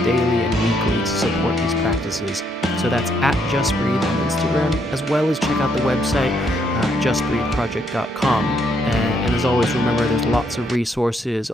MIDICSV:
0, 0, Header, 1, 5, 480
1, 0, Start_track
1, 0, Tempo, 700117
1, 370, Time_signature, 4, 2, 24, 8
1, 7375, End_track
2, 0, Start_track
2, 0, Title_t, "Transistor combo organ"
2, 0, Program_c, 0, 18
2, 0, Note_on_c, 0, 57, 59
2, 0, Note_on_c, 0, 62, 55
2, 0, Note_on_c, 0, 64, 58
2, 0, Note_on_c, 0, 74, 66
2, 4172, Note_off_c, 0, 57, 0
2, 4174, Note_off_c, 0, 64, 0
2, 4177, Note_off_c, 0, 62, 0
2, 4208, Note_on_c, 0, 55, 63
2, 4211, Note_on_c, 0, 58, 54
2, 4212, Note_on_c, 0, 69, 56
2, 7375, Note_off_c, 0, 55, 0
2, 7375, Note_off_c, 0, 58, 0
2, 7375, Note_off_c, 0, 69, 0
2, 7375, Note_off_c, 0, 74, 0
2, 7375, End_track
3, 0, Start_track
3, 0, Title_t, "Distorted electric guitar"
3, 0, Program_c, 1, 30
3, 0, Note_on_c, 1, 53, 99
3, 362, Note_off_c, 1, 53, 0
3, 369, Note_on_c, 1, 45, 99
3, 602, Note_off_c, 1, 45, 0
3, 604, Note_on_c, 1, 55, 100
3, 839, Note_off_c, 1, 55, 0
3, 846, Note_on_c, 1, 52, 101
3, 1319, Note_off_c, 1, 52, 0
3, 1804, Note_on_c, 1, 53, 94
3, 2278, Note_off_c, 1, 53, 0
3, 2281, Note_on_c, 1, 45, 91
3, 2516, Note_off_c, 1, 45, 0
3, 2523, Note_on_c, 1, 55, 100
3, 2757, Note_off_c, 1, 55, 0
3, 2757, Note_on_c, 1, 52, 107
3, 3234, Note_off_c, 1, 52, 0
3, 3712, Note_on_c, 1, 50, 97
3, 4192, Note_off_c, 1, 50, 0
3, 4197, Note_on_c, 1, 43, 90
3, 4435, Note_off_c, 1, 43, 0
3, 4435, Note_on_c, 1, 53, 100
3, 4674, Note_off_c, 1, 53, 0
3, 4681, Note_on_c, 1, 50, 95
3, 5157, Note_off_c, 1, 50, 0
3, 5643, Note_on_c, 1, 50, 93
3, 6119, Note_off_c, 1, 50, 0
3, 6130, Note_on_c, 1, 43, 103
3, 6363, Note_off_c, 1, 43, 0
3, 6368, Note_on_c, 1, 53, 98
3, 6601, Note_off_c, 1, 53, 0
3, 6607, Note_on_c, 1, 50, 98
3, 7082, Note_off_c, 1, 50, 0
3, 7375, End_track
4, 0, Start_track
4, 0, Title_t, "Picked electric bass"
4, 0, Program_c, 2, 34
4, 0, Note_on_c, 2, 41, 85
4, 341, Note_off_c, 2, 41, 0
4, 364, Note_on_c, 2, 33, 94
4, 589, Note_off_c, 2, 33, 0
4, 603, Note_on_c, 2, 43, 96
4, 828, Note_off_c, 2, 43, 0
4, 846, Note_on_c, 2, 40, 90
4, 1299, Note_off_c, 2, 40, 0
4, 1811, Note_on_c, 2, 41, 86
4, 2261, Note_off_c, 2, 41, 0
4, 2279, Note_on_c, 2, 33, 87
4, 2506, Note_off_c, 2, 33, 0
4, 2521, Note_on_c, 2, 43, 85
4, 2746, Note_off_c, 2, 43, 0
4, 2769, Note_on_c, 2, 40, 90
4, 3220, Note_off_c, 2, 40, 0
4, 3730, Note_on_c, 2, 38, 87
4, 4181, Note_off_c, 2, 38, 0
4, 4199, Note_on_c, 2, 31, 81
4, 4426, Note_off_c, 2, 31, 0
4, 4440, Note_on_c, 2, 41, 91
4, 4667, Note_off_c, 2, 41, 0
4, 4676, Note_on_c, 2, 38, 83
4, 5134, Note_off_c, 2, 38, 0
4, 5646, Note_on_c, 2, 38, 85
4, 6100, Note_off_c, 2, 38, 0
4, 6123, Note_on_c, 2, 31, 83
4, 6349, Note_off_c, 2, 31, 0
4, 6362, Note_on_c, 2, 41, 92
4, 6589, Note_off_c, 2, 41, 0
4, 6609, Note_on_c, 2, 38, 89
4, 7062, Note_off_c, 2, 38, 0
4, 7375, End_track
5, 0, Start_track
5, 0, Title_t, "Drums"
5, 120, Note_on_c, 9, 51, 64
5, 188, Note_off_c, 9, 51, 0
5, 355, Note_on_c, 9, 49, 93
5, 361, Note_on_c, 9, 36, 97
5, 424, Note_off_c, 9, 49, 0
5, 429, Note_off_c, 9, 36, 0
5, 603, Note_on_c, 9, 36, 100
5, 605, Note_on_c, 9, 51, 69
5, 671, Note_off_c, 9, 36, 0
5, 673, Note_off_c, 9, 51, 0
5, 835, Note_on_c, 9, 51, 87
5, 839, Note_on_c, 9, 38, 99
5, 903, Note_off_c, 9, 51, 0
5, 907, Note_off_c, 9, 38, 0
5, 1079, Note_on_c, 9, 51, 77
5, 1148, Note_off_c, 9, 51, 0
5, 1204, Note_on_c, 9, 38, 32
5, 1272, Note_off_c, 9, 38, 0
5, 1321, Note_on_c, 9, 51, 85
5, 1323, Note_on_c, 9, 36, 102
5, 1390, Note_off_c, 9, 51, 0
5, 1391, Note_off_c, 9, 36, 0
5, 1562, Note_on_c, 9, 51, 71
5, 1631, Note_off_c, 9, 51, 0
5, 1804, Note_on_c, 9, 51, 97
5, 1808, Note_on_c, 9, 38, 109
5, 1873, Note_off_c, 9, 51, 0
5, 1877, Note_off_c, 9, 38, 0
5, 2043, Note_on_c, 9, 51, 69
5, 2111, Note_off_c, 9, 51, 0
5, 2279, Note_on_c, 9, 51, 91
5, 2283, Note_on_c, 9, 36, 96
5, 2348, Note_off_c, 9, 51, 0
5, 2352, Note_off_c, 9, 36, 0
5, 2521, Note_on_c, 9, 51, 67
5, 2523, Note_on_c, 9, 36, 106
5, 2589, Note_off_c, 9, 51, 0
5, 2591, Note_off_c, 9, 36, 0
5, 2756, Note_on_c, 9, 51, 93
5, 2760, Note_on_c, 9, 38, 100
5, 2825, Note_off_c, 9, 51, 0
5, 2829, Note_off_c, 9, 38, 0
5, 3000, Note_on_c, 9, 51, 80
5, 3068, Note_off_c, 9, 51, 0
5, 3237, Note_on_c, 9, 51, 98
5, 3241, Note_on_c, 9, 36, 108
5, 3306, Note_off_c, 9, 51, 0
5, 3309, Note_off_c, 9, 36, 0
5, 3477, Note_on_c, 9, 51, 78
5, 3546, Note_off_c, 9, 51, 0
5, 3715, Note_on_c, 9, 51, 99
5, 3720, Note_on_c, 9, 38, 113
5, 3784, Note_off_c, 9, 51, 0
5, 3788, Note_off_c, 9, 38, 0
5, 3958, Note_on_c, 9, 51, 68
5, 4027, Note_off_c, 9, 51, 0
5, 4200, Note_on_c, 9, 36, 100
5, 4201, Note_on_c, 9, 57, 88
5, 4268, Note_off_c, 9, 36, 0
5, 4270, Note_off_c, 9, 57, 0
5, 4438, Note_on_c, 9, 51, 68
5, 4439, Note_on_c, 9, 36, 108
5, 4506, Note_off_c, 9, 51, 0
5, 4507, Note_off_c, 9, 36, 0
5, 4679, Note_on_c, 9, 51, 85
5, 4683, Note_on_c, 9, 38, 103
5, 4748, Note_off_c, 9, 51, 0
5, 4752, Note_off_c, 9, 38, 0
5, 4920, Note_on_c, 9, 51, 71
5, 4989, Note_off_c, 9, 51, 0
5, 5156, Note_on_c, 9, 51, 86
5, 5160, Note_on_c, 9, 36, 95
5, 5225, Note_off_c, 9, 51, 0
5, 5228, Note_off_c, 9, 36, 0
5, 5398, Note_on_c, 9, 51, 66
5, 5467, Note_off_c, 9, 51, 0
5, 5635, Note_on_c, 9, 51, 97
5, 5639, Note_on_c, 9, 38, 121
5, 5704, Note_off_c, 9, 51, 0
5, 5708, Note_off_c, 9, 38, 0
5, 5883, Note_on_c, 9, 51, 66
5, 5952, Note_off_c, 9, 51, 0
5, 6118, Note_on_c, 9, 51, 82
5, 6120, Note_on_c, 9, 36, 99
5, 6187, Note_off_c, 9, 51, 0
5, 6189, Note_off_c, 9, 36, 0
5, 6359, Note_on_c, 9, 51, 71
5, 6362, Note_on_c, 9, 36, 99
5, 6428, Note_off_c, 9, 51, 0
5, 6430, Note_off_c, 9, 36, 0
5, 6599, Note_on_c, 9, 51, 90
5, 6603, Note_on_c, 9, 38, 106
5, 6667, Note_off_c, 9, 51, 0
5, 6672, Note_off_c, 9, 38, 0
5, 6843, Note_on_c, 9, 51, 82
5, 6911, Note_off_c, 9, 51, 0
5, 7085, Note_on_c, 9, 36, 105
5, 7088, Note_on_c, 9, 51, 97
5, 7154, Note_off_c, 9, 36, 0
5, 7156, Note_off_c, 9, 51, 0
5, 7333, Note_on_c, 9, 51, 78
5, 7375, Note_off_c, 9, 51, 0
5, 7375, End_track
0, 0, End_of_file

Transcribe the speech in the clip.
daily and weekly to support these practices so that's at Just Breathe on Instagram, as well as check out the website, uh, justbreatheproject.com. And, and, as always, remember there's lots of resources,